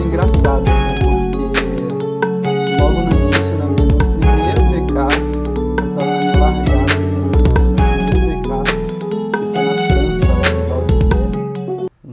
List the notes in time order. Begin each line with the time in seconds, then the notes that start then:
Already playing: C#2 C#3 F#3 A3
0.00 C#4
0.12 G#4
0.22 F#1 A3 A4, kick, closed hi-hat
0.28 closed hi-hat
0.34 F#2, kick, closed hi-hat
0.39 closed hi-hat
0.44 F#1 F#3 A4, kick, cross-stick, open hi-hat
0.67 F#1 C#2 A2 C#3 F#3 G#4 G#5, kick, closed hi-hat
0.89 G#1 F#3, closed hi-hat
0.97 closed hi-hat
1.01 F#1 F#4, kick, closed hi-hat
1.11 A3 F#4
1.33 C#4 G#4, closed hi-hat
1.55 A4, clap, closed hi-hat
1.78 C#4, closed hi-hat
1.90 G#4, closed hi-hat
2.00 A3 A4, closed hi-hat
2.22 F#3 A4, cross-stick, closed hi-hat
2.44 C#3 G#4 F#5, closed hi-hat
2.67 F#3, closed hi-hat
2.74 closed hi-hat
2.79 F#1 F#4, kick, closed hi-hat
2.89 A3 F#4
3.11 F#2 C#4 G#4 C#5, kick, closed hi-hat
3.33 A4, clap, closed hi-hat
3.55 C#4
3.68 G#4
3.78 F#1 A3 A4, kick, closed hi-hat
3.90 F#1, kick
4.00 F#1 F#3 A4, kick, cross-stick, open hi-hat
4.22 B1 D2 B2 D3 F#3 G#4 G#5, kick, closed hi-hat
4.45 F#2 F#3, closed hi-hat
4.52 closed hi-hat
4.56 B1 F#4, kick, closed hi-hat
4.66 B3 F#4
4.89 D4 G#4, closed hi-hat
5.11 A4, clap, closed hi-hat
5.34 D4, closed hi-hat
5.45 G#4, closed hi-hat
5.56 B3 A4, closed hi-hat
5.78 F#3 A4, cross-stick, closed hi-hat
6.00 D3 G#4 F#5, closed hi-hat
6.22 F#3, closed hi-hat
6.34 B1 F#4, kick
6.44 B3 F#4
6.66 F#2 D4 G#4 E5, kick, closed hi-hat
6.89 A4, clap, closed hi-hat
7.11 D4
7.23 G#4
7.33 B1 B3 A4, kick, closed hi-hat
7.39 closed hi-hat
7.45 B2, kick, closed hi-hat
7.50 closed hi-hat
7.55 B1 F#3 A4, kick, cross-stick, open hi-hat
7.77 E1 B1 G#2 E3 F#3 G#4 G#5, kick, closed hi-hat
8.00 F#1 F#3, closed hi-hat
8.08 closed hi-hat
8.12 E1 F#4, kick, closed hi-hat
8.22 F#4
8.44 B3 G#4, closed hi-hat
8.66 A4, clap, closed hi-hat
8.89 B3, closed hi-hat
9.01 G#4, closed hi-hat
9.11 G#3 A4, closed hi-hat
9.33 F#3 G#4, cross-stick, closed hi-hat
9.55 E3 G#4 F#5, closed hi-hat
9.78 F#3, closed hi-hat
9.85 closed hi-hat
9.90 E1 F#4, kick, closed hi-hat
10.00 F#4
10.22 E2 B3 G#4 C#5, kick, closed hi-hat
10.44 A4, clap, closed hi-hat
10.67 B3
10.78 G#4
10.89 E1 G#3 A4, kick, closed hi-hat
11.01 E1, kick
11.11 E1 F#3 G#4, kick, cross-stick, open hi-hat
11.33 C#3 G#4, closed hi-hat
11.55 F#3, closed hi-hat
11.68 F#4
11.78 A3 F#4